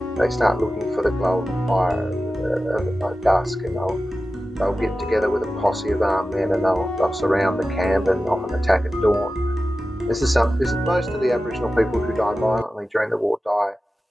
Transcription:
Already playing: C#4
0.16 B1 B3 F#4
0.38 F4
0.59 D#2 D#4 F4
0.81 F#4
1.03 B1 C#4 D#4
1.25 B3
1.47 B1 B3 D#4
1.68 D#4 A#4
1.77 F4
1.85 D#4
1.91 F#2 G#4
2.12 F#4
2.35 B1 D#4
2.56 D#4
2.79 F#2 F#4
3.01 D#4
3.23 B1 F#4
3.45 F4
3.67 F#2 F4
3.89 B1 F#4
4.12 A#1 D#4
4.33 G#1 B3
4.55 G#1 D#4
4.78 B3 A#4
4.99 D#2 G#4 B5
5.22 F#4
5.44 G#1 C#4 D#4
5.66 D#4
5.88 D#2 D#4 F#4
6.10 D#4
6.32 G#1 D#4 F#4
6.54 F4
6.75 D#2 F4 F#4
6.98 F#4
7.20 G#1 D#4
7.41 B3
7.62 C#2 C#4
7.84 G#4
8.05 G#1 B3 F#4
8.27 F4
8.49 C#2 C#4
8.71 C#4
8.92 G#1 F4 D#6
9.14 C#4
9.36 C#2 F4
9.57 D#4
9.79 G#1 D#4
10.00 F4
10.21 C#2 C#4
10.43 B3
10.64 B1 F#3 D#4 F#6
10.86 A#4
11.07 D#2 G#3 G#4
11.29 F#4
11.51 B1 B3 D#4
11.73 D#4
11.94 D#2 G#3 F#4
12.16 D#4
12.36 B1 A#3 F#4
12.58 F4

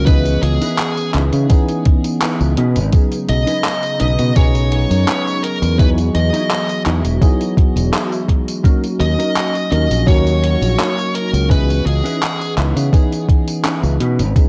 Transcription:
Already playing: C#2
0.05 E3 B3 C#4 D#4 E4 G#4 B4 D#5, kick, closed hi-hat, tambourine
0.26 closed hi-hat, tambourine
0.42 C#2 G#4, muted clean electric guitar stroke, closed hi-hat
0.61 C#4 D#4 E4 B4, closed hi-hat, tambourine
0.79 clap, closed hi-hat, tambourine
0.97 muted clean electric guitar stroke, closed hi-hat, tambourine
1.14 C#2 C#4 D#4 E4 B4, clap, closed hi-hat
1.33 C#3, closed hi-hat, tambourine
1.49 E3 B3 C#4 D#4 G#4, kick, closed hi-hat, tambourine
1.69 closed hi-hat, tambourine
1.85 kick, closed hi-hat
2.04 closed hi-hat, tambourine
2.21 C#4 D#4 E4 B4, clap, closed hi-hat, tambourine
2.40 C#2, tambourine
2.57 B2 C#3 G#3 C#4 D#4 G#4 B4, closed hi-hat
2.76 G#1, closed hi-hat, tambourine
2.92 F#3 B3 C#4 D#4 G#4, kick, closed hi-hat, tambourine
3.12 closed hi-hat, tambourine
3.28 B1 D#5, muted clean electric guitar stroke, closed hi-hat
3.46 C#4 D#4 G#4 B4, closed hi-hat, tambourine
3.64 clap, closed hi-hat, tambourine
3.83 muted clean electric guitar stroke, closed hi-hat, tambourine
3.99 B1 C#4 D#4 G#4 B4 D#5, closed hi-hat
4.19 B2, closed hi-hat, tambourine
4.35 B1 F#3 B3 C#4 D#4 G#4 C#5, kick, closed hi-hat, tambourine
4.55 closed hi-hat, tambourine
4.72 closed hi-hat
4.90 F#2, closed hi-hat, tambourine
5.07 C#4 D#4 G#4 B4, clap, closed hi-hat, tambourine
5.27 tambourine
5.43 A#4, closed hi-hat
5.62 E2, closed hi-hat, tambourine
5.77 E3 F#3 B3 D#4 E4 F#4 G#4 B4 D#5, kick, closed hi-hat, tambourine
5.98 closed hi-hat, tambourine
6.14 E2 D#5, muted clean electric guitar stroke, closed hi-hat
6.33 D#4 E4 F#4 G#4, closed hi-hat, tambourine
6.51 clap, closed hi-hat, tambourine
6.69 muted clean electric guitar stroke, closed hi-hat, tambourine
6.85 E2 D#4 E4 F#4 G#4, clap, closed hi-hat
7.05 E1, closed hi-hat, tambourine
7.21 F#3 B3 D#4 E4 G#4, kick, closed hi-hat, tambourine
7.41 closed hi-hat, tambourine
7.57 kick, closed hi-hat
7.76 E1, closed hi-hat, tambourine
7.92 D#4 E4 F#4 G#4, clap, closed hi-hat, tambourine
8.12 tambourine
8.29 kick, closed hi-hat
8.48 closed hi-hat, tambourine
8.63 F#3 A#3 C#4 D#4 F#4 A#4, kick, closed hi-hat, tambourine
8.84 closed hi-hat, tambourine
9.00 D#2 D#5, muted clean electric guitar stroke, closed hi-hat
9.18 C#4 D#4 F#4 A#4, closed hi-hat, tambourine
9.37 clap, closed hi-hat, tambourine
9.54 muted clean electric guitar stroke, closed hi-hat, tambourine
9.71 D#2 C#4 D#4 F#4 A#4 D#5, closed hi-hat
9.90 A#1, closed hi-hat, tambourine
10.06 D#2 F#3 A#3 C#4 D#4 F#4 C#5, kick, closed hi-hat, tambourine
10.27 closed hi-hat, tambourine
10.44 closed hi-hat
10.62 A#1, closed hi-hat, tambourine
10.78 C#4 D#4 F#4 A#4, clap, closed hi-hat, tambourine
10.98 tambourine
11.15 A#4, closed hi-hat
11.33 C#2, closed hi-hat, tambourine
11.48 E3 B3 C#4 D#4 E4 G#4 B4 D#5, kick, closed hi-hat, tambourine
11.70 closed hi-hat, tambourine
11.85 C#2 G#4, muted clean electric guitar stroke, closed hi-hat
12.04 C#4 D#4 E4 B4, closed hi-hat, tambourine
12.23 clap, closed hi-hat, tambourine
12.40 muted clean electric guitar stroke, closed hi-hat, tambourine
12.57 C#2 C#4 D#4 E4 B4, clap, closed hi-hat
12.76 C#3, closed hi-hat, tambourine
12.92 E3 B3 C#4 D#4 G#4, kick, closed hi-hat, tambourine
13.13 closed hi-hat, tambourine
13.29 kick, closed hi-hat
13.48 closed hi-hat, tambourine
13.64 C#4 D#4 E4 B4, clap, closed hi-hat, tambourine
13.83 C#2, tambourine
14.00 B2 C#3 G#3 C#4 D#4 G#4 B4, closed hi-hat
14.19 G#1, closed hi-hat, tambourine
14.35 F#3 B3 C#4 D#4 G#4, kick, closed hi-hat, tambourine

